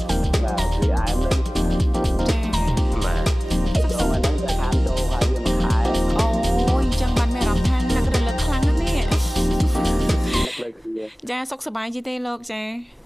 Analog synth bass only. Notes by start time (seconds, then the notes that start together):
0.09 D#1
0.58 D#1
0.97 D#1
1.07 D#1
1.55 D#1
2.04 D#1
2.53 D#1
2.92 D#1
3.02 D#1
3.51 D#1
3.99 D#1
4.48 D#1
4.87 D#1
4.97 D#1
5.46 D#1
5.94 D#1
6.43 D#1
6.82 D#1
6.92 D#1
7.41 D#1
7.90 D#1
8.38 D#1
8.77 D#1
8.87 D#1
9.36 D#1
9.85 D#1
10.33 D#1